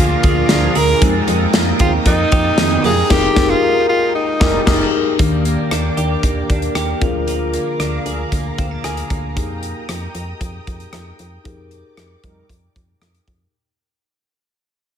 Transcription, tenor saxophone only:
0.00 F4
0.76 A#4
1.81 F4
2.07 D#4
2.85 G#4
3.11 G4
3.50 F4
3.89 F4
4.15 D#4

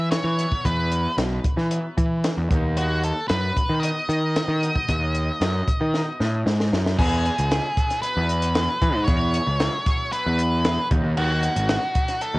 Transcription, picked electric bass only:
Already playing: E3
0.24 E3
0.65 E2
1.17 B1
1.57 E3
1.97 E3
2.37 E2
2.50 D#2
3.30 F#2
3.69 D#3
4.09 D#3
4.48 D#3
4.89 D#2
5.41 F#2
5.81 D#3
6.20 A2
6.46 G#2
6.73 F#2
6.98 E2
7.39 C#2
8.17 E2
8.82 E3
8.95 G#2
9.08 E2
9.47 C#2
10.26 E2
10.91 D#2
11.04 D#2
11.17 D#2
11.56 G#1
12.34 D#2

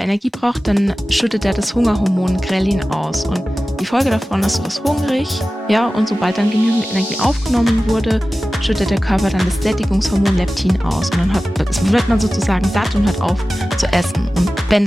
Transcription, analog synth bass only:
0.55 C#2
0.66 C#2
0.88 C#2
0.98 B1
1.09 C#2
1.41 C#2
1.52 C#2
1.74 C#2
1.85 C#2
1.95 C#2
2.28 C#2
2.38 C#2
2.60 C#2
2.71 B1
2.82 C#2
3.14 C#2
3.25 C#2
3.46 C#2
3.57 C#2
3.68 C#2
4.00 F#2
4.11 F#2
4.33 F#2
4.44 E2
4.54 F#2
4.87 F#2
4.97 F#2
5.19 F#2
5.30 F#2
5.41 F#2
7.46 C#2
7.57 C#2
7.78 C#2
7.89 B1
8.00 C#2
8.32 C#2
8.43 C#2
8.64 C#2
8.75 C#2
8.86 C#2
9.18 C#2
9.29 C#2
9.51 C#2
9.62 B1
9.72 C#2
10.05 C#2
10.16 C#2
10.37 C#2
10.48 C#2
10.59 C#2
10.91 F#2
11.02 F#2
11.23 F#2
11.34 E2
11.45 F#2
11.77 F#2
11.88 F#2
12.10 F#2
12.20 F#2
12.31 F#2
12.64 F#2
12.74 F#2
12.96 F#2
13.07 E2
13.18 F#2
13.50 F#2
13.61 F#2
13.82 F#2
13.93 F#2
14.04 F#2
14.36 C#2
14.47 C#2
14.69 C#2

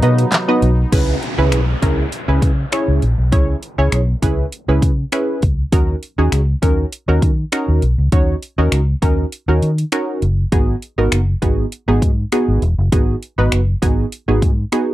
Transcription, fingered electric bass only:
0.03 B2
0.62 B1
0.92 C#2
1.38 C#2
1.52 B1
1.82 C#2
2.28 C#2
2.42 C#3
2.88 C#2
3.02 A#1
3.18 B1
3.32 C#2
3.78 C#2
3.92 B1
4.22 C#2
4.68 C#2
4.82 C#3
5.43 C#2
5.73 D#2
6.18 D#2
6.32 C#2
6.63 D#2
7.08 D#2
7.22 D#3
7.68 D#2
7.82 B1
7.98 C#2
8.12 D#2
8.58 D#2
8.72 C#2
9.03 D#2
9.48 D#2
9.62 D#3
10.22 F#1
10.52 G#1
10.98 G#1
11.12 F#1
11.42 G#1
11.88 G#1
12.02 G#2
12.48 G#1
12.62 E1
12.78 F#1
13.38 G#1
13.52 F#1
13.82 G#1
14.28 G#1
14.42 G#2

